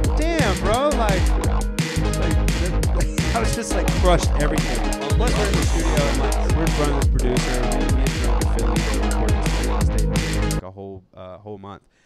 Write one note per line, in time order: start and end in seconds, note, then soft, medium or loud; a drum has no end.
0.00 5.58 G#3 medium
0.00 5.58 D#4 medium
0.00 5.58 A#4 medium
0.04 0.20 G#1 loud
0.04 2.82 B4 medium
0.04 kick loud
0.04 closed hi-hat medium
0.22 closed hi-hat medium
0.39 0.73 B1 loud
0.39 snare loud
0.39 closed hi-hat medium
0.57 closed hi-hat medium
0.65 0.70 G#3 medium
0.65 0.70 D#4 medium
0.65 0.70 G#4 medium
0.74 closed hi-hat medium
0.91 1.42 G#1 loud
0.91 0.99 G#3 medium
0.91 0.99 D#4 medium
0.91 0.99 G#4 medium
0.91 closed hi-hat medium
1.09 snare loud
1.09 closed hi-hat medium
1.18 kick loud
1.26 closed hi-hat medium
1.44 1.60 G#1 loud
1.44 kick loud
1.44 closed hi-hat medium
1.61 closed hi-hat medium
1.79 snare loud
1.79 closed hi-hat medium
1.96 2.82 G#1 loud
1.96 closed hi-hat medium
2.05 2.20 G#3 medium
2.05 2.20 D#4 medium
2.05 2.20 G#4 loud
2.13 closed hi-hat loud
2.22 3.42 G#3 loud
2.22 3.42 D#4 medium
2.22 3.42 G#4 loud
2.31 kick loud
2.31 closed hi-hat medium
2.48 snare loud
2.48 closed hi-hat medium
2.57 kick medium
2.66 closed hi-hat medium
2.83 2.99 G#1 loud
2.83 5.61 C#5 medium
2.83 kick loud
2.83 closed hi-hat loud
3.01 closed hi-hat medium
3.18 3.52 B1 loud
3.18 snare loud
3.18 closed hi-hat loud
3.36 closed hi-hat medium
3.44 3.49 G#3 medium
3.44 3.49 D#4 medium
3.44 3.49 G#4 medium
3.53 closed hi-hat loud
3.70 4.21 G#1 loud
3.70 3.78 G#3 medium
3.70 3.78 D#4 medium
3.70 3.78 G#4 medium
3.70 closed hi-hat medium
3.88 snare loud
3.88 closed hi-hat medium
3.97 kick loud
4.05 closed hi-hat medium
4.23 4.39 G#1 loud
4.23 kick loud
4.23 closed hi-hat loud
4.40 4.91 D#1 loud
4.40 closed hi-hat medium
4.58 snare loud
4.58 closed hi-hat medium
4.75 closed hi-hat medium
4.84 4.99 G#3 medium
4.84 4.99 D#4 medium
4.84 4.99 G#4 loud
4.93 closed hi-hat loud
5.01 5.61 G#3 medium
5.01 5.61 D#4 medium
5.01 5.61 G#4 loud
5.10 kick loud
5.10 closed hi-hat medium
5.27 5.61 A#1 loud
5.27 snare medium
5.27 closed hi-hat medium
5.36 snare medium
5.45 closed hi-hat medium
5.54 snare medium
5.62 5.96 G#1 loud
5.62 10.60 G#3 medium
5.62 10.60 D#4 medium
5.62 10.60 A#4 medium
5.62 10.60 B4 medium
5.62 kick loud
5.62 closed hi-hat loud
5.62 crash loud
5.80 closed hi-hat medium
5.97 6.13 G#1 medium
5.97 snare loud
5.97 closed hi-hat loud
6.15 7.00 G#1 loud
6.15 closed hi-hat medium
6.23 6.28 G#3 medium
6.23 6.28 D#4 medium
6.23 6.28 G#4 loud
6.32 closed hi-hat loud
6.50 6.57 G#3 medium
6.50 6.57 D#4 medium
6.50 6.57 G#4 medium
6.50 kick loud
6.50 closed hi-hat medium
6.67 snare loud
6.67 closed hi-hat medium
6.84 closed hi-hat medium
7.02 kick loud
7.02 closed hi-hat loud
7.19 8.05 D#1 medium
7.19 closed hi-hat medium
7.37 snare loud
7.37 closed hi-hat loud
7.54 closed hi-hat medium
7.63 7.78 G#3 medium
7.63 7.78 D#4 medium
7.63 7.78 G#4 loud
7.72 closed hi-hat loud
7.80 9.00 G#3 medium
7.80 9.00 D#4 medium
7.80 9.00 G#4 loud
7.89 kick loud
7.89 closed hi-hat medium
8.07 snare loud
8.07 closed hi-hat loud
8.15 kick medium
8.24 8.40 G#1 loud
8.24 closed hi-hat medium
8.41 8.75 G#1 loud
8.41 kick loud
8.41 closed hi-hat loud
8.59 closed hi-hat medium
8.76 8.92 G#1 loud
8.76 snare loud
8.76 closed hi-hat medium
8.94 9.80 G#1 loud
8.94 closed hi-hat medium
9.02 9.07 G#3 medium
9.02 9.07 D#4 medium
9.02 9.07 G#4 medium
9.11 closed hi-hat loud
9.29 9.37 G#3 medium
9.29 9.37 D#4 medium
9.29 9.37 G#4 medium
9.29 kick loud
9.29 closed hi-hat medium
9.46 snare loud
9.46 closed hi-hat medium
9.64 closed hi-hat medium
9.81 10.60 G#1 loud
9.81 kick loud
9.81 closed hi-hat medium
9.98 closed hi-hat medium
10.16 snare loud
10.16 closed hi-hat medium
10.33 closed hi-hat medium
10.42 10.57 G#3 medium
10.42 10.57 D#4 medium
10.42 10.57 G#4 loud
10.51 closed hi-hat loud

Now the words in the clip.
damn, bro, like. Like that, I was just like crushed everything. Only Plus, we're in the Usher studio and like we're in front of this producer, and we we had drove to Philly to record this record. We stayed in Philly for like a whole uh, whole month,